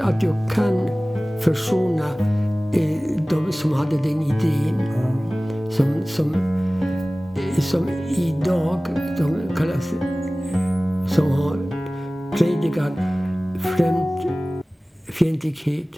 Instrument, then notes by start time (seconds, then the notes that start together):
nylon-string guitar
0.03 A2
0.59 B3
1.15 A3
1.67 B3
2.19 G#2
2.73 D4
3.27 D3
3.79 D4
4.30 A2
4.79 C#4
5.31 A3
5.80 C#4
6.33 F#2
6.82 C#4
7.36 C#3
7.87 C#4
8.41 F2
8.96 C#4
9.49 F3
10.01 C#4
10.53 F#2
11.11 A3 C#4
11.71 C#3
12.32 G#3 F4
12.97 F#2
13.64 F#4
14.28 C#3